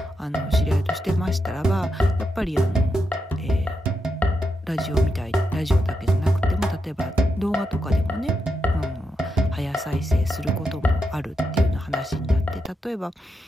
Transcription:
0.34 bombo rim medium
0.34 cowbell medium
0.34 djembe slap soft
0.34 high conga medium
0.52 bombo low loud
0.52 cowbell medium
0.52 low conga medium
0.52 djembe bass medium
0.71 djembe tone medium
0.89 bombo rim loud
0.89 cowbell soft
0.89 high conga soft
1.09 bombo rim soft
1.09 djembe slap medium
1.09 high conga medium
1.09 djembe tone medium
1.27 cowbell soft
1.27 high conga soft
1.27 djembe bass medium
1.45 bombo rim medium
1.45 high conga soft
1.64 cowbell soft
1.64 djembe tone medium
1.64 low conga medium
1.83 cowbell soft
1.83 djembe slap soft
1.83 high conga medium
2.00 bombo rim loud
2.00 bombo low medium
2.00 djembe tone medium
2.00 high conga soft
2.00 djembe bass medium
2.20 cowbell soft
2.20 djembe slap medium
2.20 djembe tone medium
2.57 bombo rim medium
2.57 cowbell soft
2.57 djembe tone loud
2.57 high conga medium
2.75 bombo low medium
2.75 cowbell medium
2.75 djembe bass medium
2.75 low conga medium
2.94 djembe slap soft
2.94 djembe tone medium
2.94 high conga soft
3.12 bombo rim medium
3.12 cowbell soft
3.12 high conga soft
3.31 bombo rim soft
3.31 djembe slap medium
3.31 high conga medium
3.31 djembe tone medium
3.48 bombo low loud
3.48 cowbell soft
3.48 high conga soft
3.48 djembe bass medium
3.67 bombo rim medium
3.67 high conga soft
3.86 cowbell soft
3.86 djembe slap soft
3.86 low conga medium
4.05 cowbell soft
4.05 djembe slap soft
4.05 high conga medium
4.22 bombo rim loud
4.22 bombo low loud
4.22 high conga soft
4.22 djembe bass medium
4.42 cowbell soft
4.42 djembe slap medium
4.42 djembe tone medium
4.78 bombo rim medium
4.78 cowbell soft
4.78 djembe slap soft
4.78 high conga medium
4.96 bombo low loud
4.96 cowbell medium
4.96 djembe slap soft
4.96 djembe tone loud
4.96 djembe bass medium
4.96 low conga medium
5.16 bombo rim soft
5.34 bombo rim loud
5.34 cowbell soft
5.34 djembe tone loud
5.52 djembe slap medium
5.52 djembe tone medium
5.52 high conga medium
5.70 bombo low loud
5.70 cowbell soft
5.70 djembe slap soft
5.70 djembe tone loud
5.70 high conga soft
5.70 djembe bass medium
5.89 bombo rim medium
5.89 djembe slap soft
6.08 cowbell soft
6.08 djembe tone medium
6.08 low conga medium
6.26 bombo rim soft
6.26 cowbell soft
6.26 high conga medium
6.26 djembe tone loud
6.43 bombo rim medium
6.43 bombo low medium
6.43 djembe bass medium
6.62 cowbell soft
6.62 djembe slap loud
6.62 djembe slap medium
6.62 djembe tone medium
6.62 high conga soft
6.99 bombo rim medium
6.99 cowbell soft
6.99 high conga medium
7.18 bombo low loud
7.18 cowbell medium
7.18 djembe bass medium
7.18 low conga medium
7.37 djembe slap soft
7.37 high conga soft
7.54 bombo rim loud
7.54 cowbell medium
7.54 high conga soft
7.73 bombo rim soft
7.73 djembe slap medium
7.73 djembe tone medium
7.73 high conga medium
7.90 bombo low loud
7.90 cowbell medium
7.90 high conga soft
7.90 djembe bass medium
8.10 bombo rim medium
8.10 high conga soft
8.28 cowbell medium
8.28 djembe slap soft
8.28 low conga medium
8.46 cowbell medium
8.46 djembe slap soft
8.46 high conga medium
8.64 bombo rim loud
8.64 bombo low medium
8.64 high conga soft
8.64 djembe bass medium
8.83 cowbell medium
8.83 djembe slap medium
8.83 djembe tone medium
9.19 bombo rim medium
9.19 cowbell medium
9.19 djembe slap soft
9.19 high conga medium
9.37 bombo low medium
9.37 cowbell medium
9.37 djembe bass medium
9.37 low conga medium
9.56 djembe slap soft
9.56 high conga soft
9.74 bombo rim medium
9.74 cowbell medium
9.74 high conga soft
9.93 bombo rim soft
9.93 djembe slap medium
9.93 djembe tone medium
9.93 high conga medium
10.11 bombo low loud
10.11 cowbell medium
10.11 high conga soft
10.11 djembe bass medium
10.30 bombo rim medium
10.30 high conga soft
10.47 cowbell medium
10.47 djembe slap soft
10.47 low conga medium
10.65 cowbell medium
10.65 djembe slap soft
10.65 high conga medium
10.84 bombo rim medium
10.84 bombo low loud
10.84 high conga soft
10.84 djembe bass medium
11.02 cowbell medium
11.02 djembe slap medium
11.02 djembe tone medium
11.39 bombo rim medium
11.39 cowbell medium
11.39 djembe slap soft
11.39 high conga medium
11.57 bombo low loud
11.57 cowbell medium
11.57 low conga medium
11.57 djembe bass medium
11.76 djembe slap soft
11.76 high conga soft
11.93 bombo rim loud
11.93 cowbell medium
11.93 high conga soft
12.12 bombo rim soft
12.12 djembe slap medium
12.12 high conga medium
12.12 djembe tone medium
12.29 bombo low loud
12.29 cowbell soft
12.29 high conga soft
12.29 djembe bass medium
12.48 bombo rim medium
12.48 high conga soft

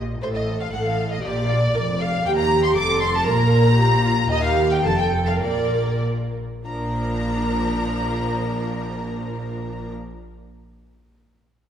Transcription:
0.00 0.13 A#1 medium
0.00 0.13 A#2 medium
0.21 0.64 A1 medium
0.21 0.64 A2 medium
0.21 0.71 A4 loud
0.21 0.27 C5 medium
0.21 0.28 C5 loud
0.35 0.43 D#5 medium
0.35 0.60 D#5 loud
0.61 0.66 F5 medium
0.61 0.73 F5 loud
0.72 1.16 A1 medium
0.72 1.15 A2 medium
0.72 1.23 A4 loud
0.72 0.86 F#5 loud
0.72 0.78 F#5 loud
0.85 1.11 F5 loud
0.85 1.11 F5 medium
1.12 1.24 D#5 loud
1.12 1.25 D#5 medium
1.23 1.67 A#1 loud
1.23 1.66 A#2 loud
1.23 1.49 G4 medium
1.23 1.99 D5 loud
1.23 2.01 D5 loud
1.49 1.57 F4 medium
1.74 2.17 F1 loud
1.74 2.17 F2 medium
1.74 1.82 A#4 loud
1.99 2.07 A4 loud
1.99 2.25 F5 loud
1.99 2.26 F5 loud
2.25 2.73 D#2 loud
2.25 2.75 G4 loud
2.25 2.31 G5 loud
2.25 2.39 G5 loud
2.38 2.63 A#5 loud
2.63 2.76 C6 loud
2.63 2.69 C6 loud
2.75 3.27 F1 loud
2.75 3.27 F2 loud
2.75 3.28 A4 loud
2.75 3.01 D6 loud
2.75 3.02 D6 loud
3.01 3.06 C6 loud
3.01 3.15 C6 loud
3.15 3.28 A5 loud
3.27 4.31 A#1 loud
3.27 4.31 A#2 loud
3.27 3.79 A#4 loud
3.27 4.28 A#5 loud
3.27 4.31 A#5 loud
3.78 4.04 G4 loud
4.04 4.30 F4 medium
4.30 4.84 D#2 loud
4.30 4.85 G4 loud
4.30 4.44 D#5 loud
4.44 4.71 F5 loud
4.71 4.77 G5 loud
4.71 4.86 G5 loud
4.84 5.43 F1 loud
4.84 5.43 F2 loud
4.84 5.41 A4 loud
4.84 4.98 A5 loud
4.84 5.00 A5 loud
4.97 5.05 G5 loud
4.97 5.29 G5 loud
5.27 5.33 F5 loud
5.27 5.35 F5 loud
5.42 6.42 A#1 medium
5.42 6.42 A#2 medium
5.42 6.34 A#4 loud
5.42 6.02 D5 loud
5.42 6.03 D5 medium
6.65 9.89 A#1 medium
6.65 9.89 A#2 medium
6.65 9.89 F3 loud
6.65 9.89 D4 medium
6.65 9.89 A#4 medium
6.65 9.89 A#5 loud

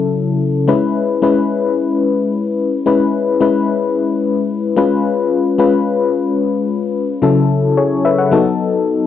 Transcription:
0.00 0.70 C#3 medium
0.00 0.71 F#3 medium
0.00 0.68 C#4 medium
0.00 0.68 E4 medium
0.00 0.71 A4 medium
0.68 1.06 G#3 medium
0.68 1.06 C#4 medium
0.68 1.06 E4 medium
0.68 1.06 B4 medium
1.22 1.98 G#3 medium
1.22 1.98 C#4 medium
1.22 1.98 E4 medium
1.22 1.98 B4 medium
2.86 3.24 G#3 medium
2.86 3.24 C#4 medium
2.86 3.24 E4 medium
2.86 3.24 B4 medium
3.41 4.16 G#3 medium
3.41 4.16 C#4 medium
3.41 4.17 E4 medium
3.41 4.17 B4 medium
4.77 5.43 G#3 medium
4.77 5.43 C#4 medium
4.77 5.43 F4 medium
4.77 5.43 B4 medium
5.58 6.34 G#3 medium
5.58 6.34 C#4 medium
5.58 6.34 F4 medium
5.58 6.35 B4 medium
7.22 7.60 C#3 medium
7.22 7.60 F#3 medium
7.22 7.60 C#4 medium
7.22 7.60 E4 medium
7.22 7.61 A4 medium
7.77 8.04 G#4 medium
7.77 8.03 C#5 medium
8.05 8.18 B4 medium
8.05 8.18 E5 medium
8.18 8.45 C#5 soft
8.18 8.44 F#5 medium
8.31 9.06 F#3 medium
8.31 9.06 B3 medium
8.31 9.06 D#4 medium
8.31 9.06 A4 medium

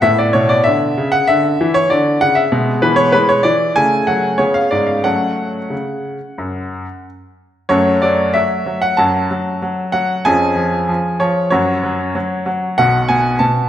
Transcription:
0.02 0.28 A2 medium
0.02 2.47 B3 soft
0.02 0.19 E5 medium
0.18 0.35 D5 medium
0.33 0.60 B2 medium
0.33 0.50 C#5 medium
0.49 0.66 D5 medium
0.64 0.91 D3 medium
0.64 1.12 E5 medium
0.98 1.23 C#3 medium
1.12 1.28 F#5 medium
1.27 1.54 D3 medium
1.27 1.75 E5 medium
1.61 1.85 E3 medium
1.74 1.91 C#5 medium
1.90 2.16 D3 medium
1.90 2.21 D5 medium
2.21 2.46 C#3 medium
2.21 2.37 F#5 medium
2.35 2.51 E5 medium
2.52 2.77 B2 medium
2.52 3.12 G#3 soft
2.82 3.07 E3 medium
2.82 2.98 B4 medium
2.96 3.13 C#5 medium
3.12 3.39 G#3 medium
3.12 3.29 B4 medium
3.29 3.45 C#5 medium
3.43 3.70 E3 medium
3.43 3.76 D5 medium
3.76 4.02 C#3 medium
3.76 4.36 A3 soft
3.76 4.08 G#5 medium
4.07 4.34 F#3 soft
4.07 4.39 F#5 medium
4.38 4.65 C#3 soft
4.38 5.00 B3 soft
4.38 4.55 C#5 medium
4.54 4.71 F5 medium
4.71 4.98 G#2 soft
4.71 4.88 D5 medium
4.87 5.04 F5 medium
5.04 5.51 F#3 soft
5.04 5.58 A3 soft
5.04 5.58 C#4 soft
5.04 7.04 F#5 medium
5.70 6.17 C#3 soft
6.38 6.84 F#2 soft
7.69 8.01 F#2 medium
7.69 8.01 F#3 medium
7.69 10.21 A3 soft
7.69 10.22 C#4 soft
7.69 8.02 C#5 medium
8.02 8.34 F#3 soft
8.02 8.34 D5 medium
8.34 8.65 F#3 soft
8.34 8.82 E5 medium
8.66 8.97 F#3 soft
8.82 8.98 F#5 medium
8.97 9.29 F#2 medium
8.97 9.29 F#3 soft
8.97 9.93 A5 medium
9.31 9.61 F#3 soft
9.62 9.92 F#3 soft
9.92 10.24 F#3 soft
9.92 10.25 F#5 medium
10.25 10.56 F2 medium
10.25 10.54 F3 medium
10.25 11.49 C#4 soft
10.25 11.48 G#4 soft
10.25 11.20 G#5 medium
10.56 10.87 F3 medium
10.89 11.19 F3 soft
11.20 11.51 F3 medium
11.20 11.49 C#5 medium
11.50 11.83 F#2 soft
11.50 11.82 F#3 medium
11.50 12.74 C#4 soft
11.50 12.74 F#4 soft
11.50 12.46 C#5 medium
11.83 12.14 F#3 soft
12.15 12.44 F#3 soft
12.46 12.77 F#3 soft
12.78 13.08 B1 medium
12.78 13.08 B2 medium
12.78 13.69 B3 soft
12.78 13.69 F#4 soft
12.78 13.09 F#5 medium
13.09 13.38 B2 medium
13.09 13.40 G#5 medium
13.39 13.69 B2 soft
13.39 13.69 A5 medium

